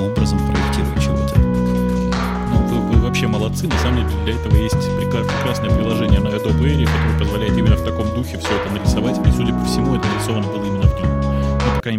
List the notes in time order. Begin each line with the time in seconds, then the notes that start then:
Already playing: B4
0.17 C#2 G#4, closed hi-hat
0.38 closed hi-hat, cabasa
0.56 clap, closed hi-hat, cabasa
0.77 closed hi-hat, cabasa
0.96 C#2 C#5, closed hi-hat
1.16 closed hi-hat, cabasa
1.35 B1 B4, kick, closed hi-hat, cabasa
1.56 closed hi-hat, cabasa
1.75 closed hi-hat
1.95 closed hi-hat, cabasa
2.13 G#4, clap, closed hi-hat, cabasa
2.35 closed hi-hat, cabasa
2.52 F#3 A#3 C#4 D#4, kick, closed hi-hat
2.74 F#3 A#3 C#4 D#4, closed hi-hat, cabasa
2.93 F#1 F#4, kick, closed hi-hat, cabasa
3.14 closed hi-hat, cabasa
3.33 closed hi-hat
3.53 closed hi-hat, cabasa
3.71 D#2 F#4, clap, closed hi-hat, cabasa
3.93 closed hi-hat, cabasa
4.11 A#4, closed hi-hat
4.32 closed hi-hat, cabasa
4.50 B4, kick, closed hi-hat, cabasa
4.71 F#1, closed hi-hat, cabasa
4.89 closed hi-hat
5.11 closed hi-hat, cabasa
5.29 C#5, clap, closed hi-hat, cabasa
5.51 closed hi-hat, cabasa
5.68 F#3 A#3 C#4 D#4, kick, closed hi-hat
5.89 F#3 A#3 C#4 D#4, closed hi-hat, cabasa
6.08 F#1 B4, kick, closed hi-hat, cabasa
6.30 closed hi-hat, cabasa
6.48 D#2 A#4, closed hi-hat
6.69 closed hi-hat, cabasa
6.87 clap, closed hi-hat, cabasa
7.09 closed hi-hat, cabasa
7.27 B1 B4, closed hi-hat
7.48 B1, closed hi-hat, cabasa
7.66 E2 D#4 E4 G#4 C#5, kick, closed hi-hat, cabasa
7.87 closed hi-hat, cabasa
8.06 closed hi-hat
8.27 closed hi-hat, cabasa
8.45 B4, clap, closed hi-hat, cabasa
8.67 closed hi-hat, cabasa
8.84 F#3 G#3 B3 D#4 F#4, kick, closed hi-hat
9.05 F#3 G#3 B3 D#4, closed hi-hat, cabasa
9.24 B1, kick, closed hi-hat, cabasa
9.45 closed hi-hat, cabasa
9.64 closed hi-hat
9.84 closed hi-hat, cabasa
10.03 G#2, clap, closed hi-hat, cabasa
10.24 closed hi-hat, cabasa
10.42 B4, closed hi-hat
10.64 closed hi-hat, cabasa
10.82 C#4 G#4 B4 C#5 E5, muted slap bass stroke, kick, closed hi-hat, cabasa
11.03 C#2, closed hi-hat, cabasa
11.22 closed hi-hat
11.42 closed hi-hat, cabasa
11.61 B4, clap, closed hi-hat, cabasa